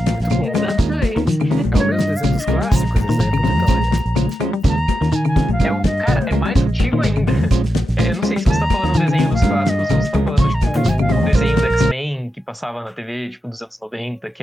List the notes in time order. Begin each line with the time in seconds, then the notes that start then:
Already playing: A#1 F5
0.06 muted clean electric guitar stroke, snare, closed hi-hat, high conga, shekere
0.20 A#1 F5, snare, closed hi-hat
0.30 C#3 C#4 F4 C5, muted clean electric guitar stroke, closed hi-hat, high conga, claves, shekere
0.44 D#5, muted clean electric guitar stroke, closed hi-hat
0.54 G#3 C#4 F4 C5 D#5, snare, closed hi-hat, low conga, claves, shekere
0.68 G3, muted clean electric guitar stroke, snare, closed hi-hat
0.78 D#2 G#3 C#4 F4 A#4, muted clean electric guitar stroke, kick, closed hi-hat, shekere
0.92 muted clean electric guitar stroke, closed hi-hat
1.02 muted clean electric guitar stroke, kick, snare, closed hi-hat, high conga, claves, shekere
1.15 D#2 D#3 C#4 F4 A#4, snare, closed hi-hat
1.25 D#3 F3, muted clean electric guitar stroke, snare, closed hi-hat, shekere
1.40 C#3, closed hi-hat, high conga, claves
1.50 C3 G#3 C#4 F4 A#4, open hi-hat, low conga, shekere
1.64 A#1, muted clean electric guitar stroke, closed hi-hat, high conga
1.74 G2 G#3 C#4 F4 A#4, kick, snare, closed hi-hat, high conga, low conga, claves, shekere
1.78 C#5
1.89 D#5, muted clean electric guitar stroke
1.99 muted clean electric guitar stroke, snare, closed hi-hat, high conga, shekere
2.12 closed hi-hat
2.17 F5
2.23 A#1 C#3 G#3 C#4 F4, muted clean electric guitar stroke, closed hi-hat, high conga, claves, shekere
2.37 D#5, muted clean electric guitar stroke, closed hi-hat
2.47 C2 G#3 C#4 F4 A#4, closed hi-hat, low conga, claves, shekere
2.61 G3 G#5, muted clean electric guitar stroke, snare, closed hi-hat
2.72 A#1 C#3 G#3 C#4 F4 C5 A#5, kick, snare, closed hi-hat, shekere
2.85 muted clean electric guitar stroke, snare, closed hi-hat
2.96 muted clean electric guitar stroke, kick, closed hi-hat, high conga, claves, shekere
3.00 A#5
3.09 A#2 D#3 F4 C5, muted clean electric guitar stroke, snare
3.19 G#1 F3, muted clean electric guitar stroke, closed hi-hat, shekere
3.33 C#3, closed hi-hat, claves
3.43 C3 G#3 C#4 F4 C5, open hi-hat, low conga, shekere
3.57 F2, muted clean electric guitar stroke, high conga
3.68 A#1 G#3 C#4 F4 C5, kick, snare, closed hi-hat, high conga, claves, shekere
3.81 muted clean electric guitar stroke, snare, closed hi-hat
3.92 muted clean electric guitar stroke, snare, closed hi-hat, high conga, shekere
4.05 A#1, closed hi-hat
4.15 C#3 G#3 C#4 F4 C5, closed hi-hat, high conga, claves, shekere
4.29 muted clean electric guitar stroke, snare, closed hi-hat
4.40 G#3 C#4 F4 C5, closed hi-hat, low conga, claves, shekere
4.53 G3, muted clean electric guitar stroke, closed hi-hat
4.64 D#2 C#3 G#3 C#4 F4 A#4, kick, closed hi-hat, shekere
4.69 A#5
4.78 muted clean electric guitar stroke, closed hi-hat
4.88 muted clean electric guitar stroke, kick, closed hi-hat, high conga, claves, shekere
5.01 D#2 D#3 C#4 F4 A#4, snare, closed hi-hat
5.12 D#3 G#5, muted clean electric guitar stroke, closed hi-hat, shekere
5.25 C#3 G#5, closed hi-hat, claves
5.36 C3 G#3 C#4 F4 A#4, kick, snare, closed hi-hat, low conga, shekere
5.49 A#1, muted clean electric guitar stroke, closed hi-hat, high conga
5.53 F5
5.60 G2 G#3 C#4 F4 A#4, kick, closed hi-hat, claves, shekere
5.73 muted clean electric guitar stroke
5.84 D#5, muted clean electric guitar stroke, kick, snare, closed hi-hat, high conga, shekere
5.98 closed hi-hat
6.07 A#1 C#3 G#3 C#4 F4 A#4, closed hi-hat, high conga, claves, shekere
6.20 muted clean electric guitar stroke, closed hi-hat, high conga
6.31 C#2 G#3 C#4 F4 A#4, closed hi-hat, claves, shekere
6.45 G3, muted clean electric guitar stroke, closed hi-hat, low conga
6.55 A#1 C#3 G#3 C#4 F4 C5, kick, closed hi-hat, shekere
6.69 muted clean electric guitar stroke, closed hi-hat
6.79 muted clean electric guitar stroke, kick, closed hi-hat, high conga, claves, shekere
6.92 A#2 D#3 C#4 F4 C5
7.03 G#1 G#3, muted clean electric guitar stroke, closed hi-hat, shekere
7.16 C#3, closed hi-hat, claves
7.27 C3 G#3 C#4 F4 C5, open hi-hat, low conga, shekere
7.40 F2, muted clean electric guitar stroke, high conga
7.51 A#1 G#3 C#4 F4 C5, kick, closed hi-hat, low conga, claves, shekere
7.64 muted clean electric guitar stroke, snare, closed hi-hat
7.75 muted clean electric guitar stroke, snare, closed hi-hat, high conga, shekere
7.88 A#1, snare, closed hi-hat
7.98 F3 G#3 C#4 F4 C5, closed hi-hat, high conga, claves, shekere
8.12 muted clean electric guitar stroke, snare, closed hi-hat
8.22 G#3 C#4 F4 C5, closed hi-hat, low conga, claves, shekere
8.36 G3, muted clean electric guitar stroke, snare, closed hi-hat
8.46 D#2 C#3 G#3 C#4 F4 A#4 A#5, kick, closed hi-hat, shekere
8.60 muted clean electric guitar stroke, closed hi-hat
8.70 muted clean electric guitar stroke, kick, snare, closed hi-hat, high conga, claves, shekere
8.83 D#2 D#3 C#4 F4 A#4, snare, closed hi-hat
8.94 D#3 F3 G#5, muted clean electric guitar stroke, closed hi-hat, shekere
9.07 C#3 G#5, closed hi-hat, claves
9.18 C3 G#3 C#4 F4 A#4, snare, open hi-hat, low conga, shekere
9.31 A#1 F5, muted clean electric guitar stroke, closed hi-hat, high conga
9.42 G2 G#3 C#4 F4 A#4, kick, snare, closed hi-hat, high conga, claves, shekere
9.56 muted clean electric guitar stroke
9.66 D#5, muted clean electric guitar stroke, snare, closed hi-hat, high conga, shekere
9.79 closed hi-hat
9.89 A#1 C#3 G#3 C#4 F4 A#4, closed hi-hat, high conga, claves, shekere
10.03 muted clean electric guitar stroke, snare, closed hi-hat
10.13 C#2 G#3 C#4 F4 A#4, closed hi-hat, low conga, claves, shekere
10.27 G3, muted clean electric guitar stroke, closed hi-hat
10.37 A#1 C#3 G#3 C#4 F4 C5 C#6, kick, closed hi-hat, shekere
10.51 A#5, muted clean electric guitar stroke, closed hi-hat
10.61 G#5, muted clean electric guitar stroke, kick, snare, closed hi-hat, high conga, claves, shekere
10.75 A#2 D#3 C#4 F4 C5 F5
10.85 G#1 F3, muted clean electric guitar stroke, closed hi-hat, shekere
10.89 G#5
10.98 C#3 F5, closed hi-hat, high conga, claves
11.09 C3 G#3 C#4 C5 D#5, muted clean electric guitar stroke, open hi-hat, low conga, shekere
11.23 F2, high conga
11.33 A#1 G#3 C#4 F4 A#4 C5, kick, closed hi-hat, claves, shekere
11.46 muted clean electric guitar stroke, snare, closed hi-hat
11.56 muted clean electric guitar stroke, snare, closed hi-hat, high conga, shekere
11.70 A#1, snare, closed hi-hat
11.80 C#3 G#3 C#4 F4 C5, closed hi-hat, high conga, claves, shekere